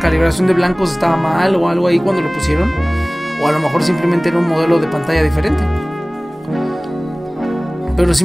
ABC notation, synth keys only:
X:1
M:4/4
L:1/16
Q:"Swing 16ths" 1/4=88
K:Ebdor
V:1 name="Synth keys"
[C,D,A,CE]6 [D,F,A,CE]4- [D,F,A,CE] [D,F,A,CF]4- [D,F,A,CF] | [E,G,B,DEF]6 [E,G,B,DE]4- [E,G,B,DE] [E,G,B,DA]4- [E,G,B,DA] | [E,G,B,DG]6 [E,G,B,DG]4- [E,G,B,DG] [E,G,B,DG]4- [E,G,B,DG] |]